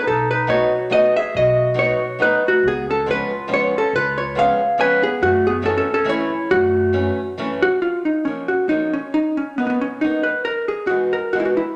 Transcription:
X:1
M:3/4
L:1/16
Q:"Swing" 1/4=138
K:F#dor
V:1 name="Hollow-body jazz guitar"
A2 B2 c4 d2 e2 | d4 c4 B2 F2 | G2 A2 B4 c2 A2 | B2 c2 ^e4 g2 G2 |
F2 G2 (3A2 A2 A2 c4 | F8 z2 F2 | [K:F#] E2 D2 C2 F2 D2 C2 | D2 C2 B,/2 B,/2 B, C2 D2 B2 |
A2 G2 F2 A2 F/2 =E/2 F E2 |]
V:2 name="Clarinet"
D2 D2 F4 F2 G2 | F4 F4 D2 A,2 | B,2 C2 ^E4 E2 C2 | ^E2 E2 G4 B2 B,2 |
A,2 B,2 (3C2 C2 C2 E4 | A,8 z4 | [K:F#] z12 | z12 |
z12 |]
V:3 name="Steel-string acoustic guitar"
z4 [F,A,B,D]2 z2 [F,A,B,D]2 z2 | z4 [F,A,B,D]2 z2 [F,A,B,D]2 z2 | z4 [^E,G,B,C]2 z2 [E,G,B,C]2 z2 | z4 [^E,G,B,C]2 z2 [E,G,B,C]2 z2 |
z4 [E,F,A,C]2 z2 [E,F,A,C]2 z2 | z4 [E,F,A,C]2 z2 [E,F,A,C]2 z2 | [K:F#] z4 [E,F,A,C]2 z2 [E,F,A,C]2 z2 | z4 [F,A,B,D]2 z2 [F,A,B,D]2 z2 |
z4 [=E,G,B,D]2 z2 [E,G,B,D]2 z2 |]
V:4 name="Upright bass" clef=bass
B,,,8 z4 | B,,,8 z4 | C,,8 z4 | C,,8 z4 |
F,,8 z4 | F,,8 z4 | [K:F#] z12 | z12 |
z12 |]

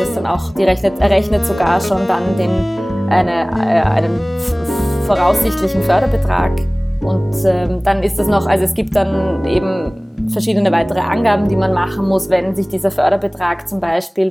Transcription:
X:1
M:4/4
L:1/8
Q:"Swing" 1/4=189
K:G#m
V:1 name="Grand piano"
[A,_E_Ac] z2 [=C=F^A=d] z [^B,^EAd] z2 | z [A,DGc]3 z2 [A,DGc] z | z [B,E=Ac]2 [B,EAd]3 z2 | z4 z [G,CFA]3 |
z [A,DGB] z2 [F,B,EG] z3 | [G,CFA] z3 [G,CFA]2 [G,CFc]2 | z3 [G,CFA]3 z2 | z [CE=GB]2 [CEGB]3 z2 |
z3 [CFBd]3 [CFBd]2 | [G,,G,B,FA]8- | [G,,G,B,FA]8 |]
V:2 name="Tenor saxophone"
B, z4 z G,2 | A,2 A, G, A,3 E- | E z4 z =A, A, | A,2 B,2 A,4 |
C2 D C4 z | z8 | z8 | z8 |
z8 | z8 | z8 |]
V:3 name="Upright bass" clef=bass
=F,,2 _E,, z A,,, z =D,,2 | D,,2 E,,2 F,,2 G,,2 | =A,,2 =G,,2 E,,2 A,,2 | G,,2 E,,2 D,,2 C,,2 |
B,,,2 A,,,2 G,,,2 F,,,2 | E,,,4 G,,,4 | A,,,4 E,,3 =D,, | D,,4 A,,2 A,,2 |
=A,,4 E,,4 | G,,,8- | G,,,8 |]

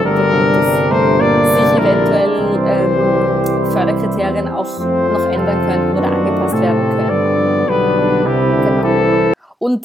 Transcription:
X:1
M:4/4
L:1/8
Q:1/4=104
K:Cmix
V:1 name="Trumpet"
B3 c d2 B z | c6 z2 | [K:C] c2 A2 ^F2 A2 | d2 B2 G2 A2 |]
V:2 name="Flugelhorn"
D4 D2 E D | C2 G2 E2 C2 | [K:C] C F3 D2 C2 | B,2 B, D E2 E2 |]
V:3 name="French horn"
G,2 G, A, B,2 G, z | G,6- G, z | [K:C] A,2 C2 B, A, A, C | B,2 G,2 C2 C2 |]
V:4 name="Trombone" clef=bass
D, C,3 B,, C, D, z | E,6- E, z | [K:C] F,2 C, D, ^D,2 C,2 | D,2 D,2 C, D, E,2 |]
V:5 name="Tuba" clef=bass
G,,,6 B,,, z | C,,6 E,, z | [K:C] F,,4 ^F,,2 A,,2 | G,,2 B,,,2 C,,4 |]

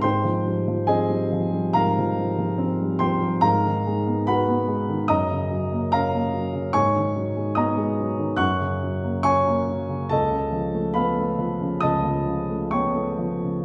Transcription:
X:1
M:4/4
L:1/16
Q:1/4=71
K:G#dor
V:1 name="Grand piano"
[^B=g^b]4 [^Gd^g]4 [Aea]6 [B=gb]2 | [Aea]4 [Bfb]4 [dad']4 [Aea]4 | [cgc']4 [dad']4 [fc'f']4 [cgc']4 | [=Ad=a]4 [Beb]4 [dad']4 [c=gc']4 |]
V:2 name="Grand piano" clef=bass
G,, E, =G, E, ^B, G, E, G, ^G,, E, =G, E, B, G, E, G, | G,, D, G, B, F B, G, D, F,, C, F, A, C A, F, C, | G,, D, F, G, B, G, F, D, F,, C, F, A, C A, F, C, | C,, C, E, =A, B, A, E, C, C,, E, C, A, B, A, E, C, |]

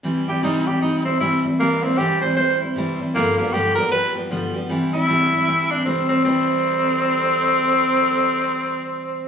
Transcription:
X:1
M:4/4
L:1/8
Q:"Swing" 1/4=155
K:C
V:1 name="Tenor saxophone"
z G _E G E C =E z | _B, C G c c z3 | _B, B, G _B =B z3 | z E4 D C C |
C8- | C8 |]
V:2 name="Steel-string acoustic guitar" clef=bass
[C,E,G,CE] [G,CE] [C,E,G,CE] [G,CE] [E,G,CE] [G,CE] [C,E,G,CE] [G,CE] | [C,E,G,CE] [G,CE] [C,E,G,CE] [G,CE] [E,G,CE] [G,CE] [C,E,G,CE] [G,CE] | [G,,D,F,G,B,G] [F,G,B,G] [G,,D,F,G,B,G] [F,G,B,G] [F,G,B,G] [F,G,B,G] [G,,D,F,G,B,G] [F,G,B,G] | [C,E,G,CE] [G,CE] [C,E,G,CE] [G,CE] [E,G,CE] [G,CE] [C,E,G,CE] [G,CE] |
[C,E,G,CE]8- | [C,E,G,CE]8 |]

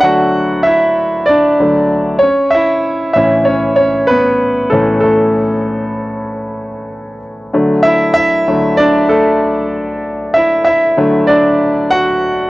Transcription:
X:1
M:4/4
L:1/16
Q:1/4=96
K:Dlyd
V:1 name="Grand piano"
[Ff]4 [Ee]4 [Dd]6 [Cc]2 | [Ee]4 [Ee]2 [Cc]2 [Cc]2 [B,B]4 [A,A]2 | [A,A]12- [A,A]2 z2 | z2 [Ee]2 [Ee]4 [Dd]2 [A,A]4 z2 |
z2 [Ee]2 [Ee]4 [Dd]4 [Ff]3 z |]
V:2 name="Grand piano" clef=bass
[D,F,A,]6 z4 [D,F,A,]2 z4 | z4 [A,,E,C]8- [A,,E,C]2 [A,,E,C]2- | [A,,E,C]12- [A,,E,C]2 z2 | [D,F,A,]6 [D,F,A,]2 z8 |
z6 [D,F,A,]2 z8 |]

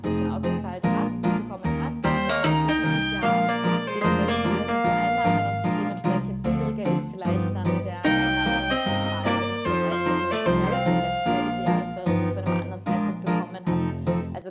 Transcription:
X:1
M:4/4
L:1/8
Q:"Swing" 1/4=150
K:Bbmix
V:1 name="Fiddle"
z8 | z2 c _d b g3 | f d2 c c d2 f- | f4- f z3 |
z8 | g3 e3 d2 | c c2 d c f3- | f3 z4 z |
z8 |]
V:2 name="Steel-string acoustic guitar"
[F,CEA] z [F,CEA] z [F,A,DFB] z [F,A,DFB] z | [E,B,_DGB] z [E,B,DGB] z [E,B,DGB] z [E,B,DGB] z | [F,A,DFB] z [F,A,DFB] z [F,A,DFB] z [F,A,DFB] z | [F,A,DFB] z [F,A,DFB] z [F,A,DFB] z [F,A,DFB] z |
[D,F,CD=A] z [D,F,CDA] z [F,=B,^DG] z [F,B,DG] z | [C,G,B,EG] z [C,G,B,EG] z [C,G,B,EG] z [C,G,B,EG] z | [F,CE=A] z [F,CEA] z [F,CEA] z [F,CEA] z | [F,A,DFB] z [F,A,DFB] z [F,=B,^DG] z [F,B,DG] z |
[F,A,DFB] z [F,A,DFB] z [F,CE=A] z [F,CEA] z |]
V:3 name="Hollow-body jazz guitar"
z8 | z2 G, B, E E3 | B, B,2 A, A, B,2 B,- | B,4- B, z3 |
z8 | E3 C3 B,2 | F, F,2 =A, F, C3- | C3 z4 z |
z8 |]
V:4 name="Upright bass" clef=bass
F,,,4 B,,,4 | E,,2 E,,2 _D,,2 C,,2 | B,,,4 F,,,4 | B,,,2 A,,,2 B,,,2 C,,2 |
D,,4 G,,,4 | C,,4 G,,,4 | F,,4 C,,4 | B,,,4 G,,,4 |
B,,,4 F,,,4 |]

